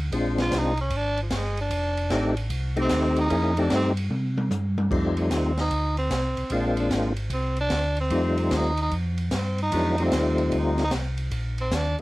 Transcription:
Already playing: tonewheel organ D2
0.12 tonewheel organ A#1 G#3 C4 D4 F4, kick, ride
0.38 tenor saxophone F4, snare, ride
0.51 tonewheel organ C2, kick, snare, hi-hat pedal, ride
0.58 tenor saxophone D#4
0.77 tenor saxophone C#4, ride
0.90 tonewheel organ G#1, kick, ride
0.96 tenor saxophone D4
1.17 ride
1.22 tenor saxophone F3
1.30 tonewheel organ G1, kick, snare, hi-hat pedal, ride
1.36 tenor saxophone G#3
1.57 tenor saxophone D4, ride
1.70 tonewheel organ F1, kick, ride
1.97 ride
2.10 tonewheel organ A1 A3 C4 D#4 G4, kick, snare, hi-hat pedal, ride
2.37 ride
2.50 tonewheel organ C2, kick, ride
2.76 tonewheel organ A3 C4 D#4 G4, ride
2.81 tenor saxophone C4
2.89 tonewheel organ D#2, kick, snare, hi-hat pedal, ride
3.16 ride
3.20 tenor saxophone D#4
3.30 tonewheel organ F2 A#3 C#4 E4 G#4, kick, ride
3.57 tonewheel organ A3 C4 D#4 G4, tenor saxophone D4, ride
3.70 tonewheel organ G2, kick, snare, hi-hat pedal, ride
3.75 tenor saxophone C4
3.97 ride
4.10 tonewheel organ C3, high tom
4.38 high tom
4.51 tonewheel organ G2, hi-hat pedal, high tom
4.78 high tom
4.91 tonewheel organ F2 G3 A3 C4 D#4 F4, kick, crash
5.17 ride
5.31 tonewheel organ D#2, kick, snare, hi-hat pedal, ride
5.36 tenor saxophone C4
5.57 tenor saxophone D#4, snare, ride
5.70 tonewheel organ D2, kick, ride
5.97 tenor saxophone C4, ride
6.10 tonewheel organ C2, kick, snare, hi-hat pedal, ride
6.37 tonewheel organ C2, ride
6.50 tonewheel organ A#1 G#3 A#3 C4 D4 F4, kick, ride
6.54 tenor saxophone D4
6.77 tenor saxophone D4, ride
6.90 tonewheel organ G#1, kick, snare, hi-hat pedal, ride
7.16 ride
7.30 tonewheel organ C2, tenor saxophone C4, kick, ride
7.56 ride
7.61 tenor saxophone D4
7.70 tonewheel organ D2, kick, snare, hi-hat pedal, ride
7.96 ride
8.01 tenor saxophone C4
8.10 tonewheel organ F2 G3 A3 C4 D#4 F4, kick, ride
8.37 ride
8.50 tonewheel organ D#2, kick, snare, hi-hat pedal, ride
8.56 tenor saxophone D#4
8.77 ride
8.81 tenor saxophone D#4
8.91 tonewheel organ F2, kick, ride
9.18 ride
9.31 tonewheel organ G2, kick, snare, hi-hat pedal, ride
9.37 tenor saxophone C4
9.58 ride
9.62 tenor saxophone D#4
9.72 tonewheel organ F2 F#3 G#3 B3 D4 E4, kick, ride
9.98 tonewheel organ G3 A3 C4 D#4 F4, ride
10.04 tenor saxophone C4
10.12 tonewheel organ D#2, kick, snare, hi-hat pedal, ride
10.38 ride
10.52 tonewheel organ D2, kick, ride
10.58 tenor saxophone D#4
10.78 snare, ride
10.84 tenor saxophone D#4
10.91 tonewheel organ C2, kick, snare, hi-hat pedal, ride
11.18 ride
11.32 tonewheel organ A#1, kick, ride
11.58 tenor saxophone C4, ride
11.71 tonewheel organ D#2, tenor saxophone D4, kick, snare, hi-hat pedal, ride

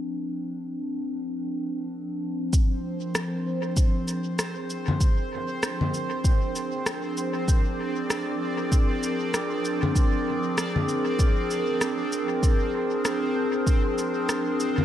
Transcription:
Already playing: ambient pad F3 C4 D4 G#4 A#4
2.53 ambient pad F3, synth texture C4 C5, kick, shaker
2.86 ambient pad C4 A#4
3.02 ambient pad D4
3.15 cross-stick, shaker
3.77 kick, shaker
3.83 ambient pad G#4
4.08 shaker
4.39 cross-stick, shaker
4.70 shaker
4.88 low conga
5.01 kick, shaker
5.63 cross-stick, shaker
5.81 low conga
5.94 shaker
6.24 kick, shaker
6.56 shaker
6.86 cross-stick, shaker
7.17 shaker
7.48 synth texture D5, kick, shaker
8.10 cross-stick, shaker
8.72 kick, shaker
9.03 shaker
9.34 cross-stick, shaker
9.65 shaker
9.83 low conga
9.95 kick, shaker
10.58 cross-stick, shaker
10.76 low conga
10.89 shaker
11.19 kick, shaker
11.50 shaker
11.81 cross-stick, shaker
12.12 shaker
12.43 synth texture C5, kick, shaker
13.05 cross-stick, shaker
13.67 kick, shaker
13.98 shaker
14.29 cross-stick, shaker
14.60 shaker
14.78 low conga

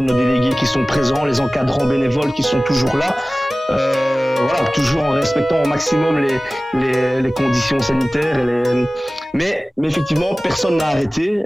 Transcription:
0.08 cuban tres B4, trumpet D#5
0.51 cuban tres D#4, trumpet C#5
0.94 cuban tres C#4, trumpet D#5
1.15 cuban tres A#4
1.37 cuban tres G#4
1.79 cuban tres B4
2.22 cuban tres D#4
2.44 cuban tres B3, trumpet G#4
2.87 cuban tres D#4, trumpet B4
3.08 cuban tres G#4
3.30 trumpet C#5
3.51 cuban tres B4, trumpet D#5
3.93 cuban tres D#4, trumpet C#5
4.15 trumpet A#4
4.36 cuban tres C#4
4.58 cuban tres A#4, trumpet C#5
4.79 cuban tres G#4
5.01 trumpet D#5
5.22 cuban tres B4, trumpet E5
5.65 cuban tres D#4, trumpet D#5
5.86 cuban tres B3, trumpet G#4
6.29 cuban tres D#4, trumpet B4
6.51 cuban tres G#4, trumpet A#4
6.73 trumpet G#4
6.93 cuban tres B4
7.36 cuban tres D#4, trumpet C#5
7.79 cuban tres C#4, trumpet A#4
8.01 cuban tres A#4
8.22 trumpet G4, cuban tres G#4
8.45 trumpet G#4
8.65 cuban tres B4
9.08 cuban tres D#4
9.94 cuban tres C#5
10.16 cuban tres B4
10.37 cuban tres A#4
10.59 cuban tres B4
10.80 cuban tres D#5

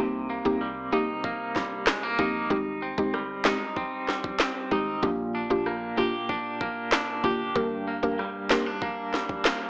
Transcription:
Already playing: 808-style bass C2, clean electric guitar G3 A#3 G4, synth pluck A#3 C4 D#4
0.00 clean electric guitar C3, synth pluck G4
0.29 clean electric guitar A#3
0.45 808-style bass C2, synth pluck A#3 C4 D#4 G4
0.61 clean electric guitar G3
0.92 synth pluck A#3 C4 D#4 G4, clean electric guitar D#4
1.24 clean electric guitar A#3, kick
1.56 clean electric guitar G3, kick, snare
1.87 clean electric guitar G#3, cross-stick, snare, clap
2.03 clean electric guitar A#3
2.19 808-style bass A#1, synth pluck A#3 C4 D#4 G4, clean electric guitar D#4, kick
2.50 808-style bass G#1, synth pluck G#3 C4 D#4 G4, kick
2.82 clean electric guitar C4
2.98 808-style bass G1, synth pluck G#3 C4 D#4 G4, kick
3.13 clean electric guitar G3, cross-stick
3.45 synth pluck G#3 C4 D#4 G4, clean electric guitar D#4, snare, clap
3.77 clean electric guitar C4, kick
4.08 clean electric guitar G3, snare
4.24 kick
4.39 clean electric guitar C4, snare, clap
4.71 808-style bass G#1, synth pluck G#3 C4 D#4 G4, clean electric guitar D#4, kick
5.03 808-style bass A#1, clean electric guitar A#2, synth pluck A#3 D4 F4 G4, kick
5.35 clean electric guitar D4
5.50 808-style bass A#1, synth pluck A#3 D4 F4 G4
5.66 clean electric guitar A#3, cross-stick
5.97 synth pluck A#3 D4 F4 G4, clean electric guitar G4
6.29 clean electric guitar D4, kick
6.61 clean electric guitar A#3, kick
6.92 clean electric guitar D4, snare, clap
7.24 808-style bass G1, synth pluck A#3 D4 F4 G4, clean electric guitar G4, kick
7.56 808-style bass G1, clean electric guitar G2, synth pluck A#3 D4 G4 A#4, kick
7.87 clean electric guitar A#3
8.03 808-style bass F1, synth pluck A#3 D4 G4 A#4, kick
8.19 clean electric guitar G3, cross-stick
8.50 synth pluck A#3 D4 G4 A#4, clean electric guitar C4, snare, clap
8.66 clean electric guitar D4
8.82 clean electric guitar A#3, kick
9.14 clean electric guitar G3, snare
9.29 kick
9.45 clean electric guitar A#3, snare, clap

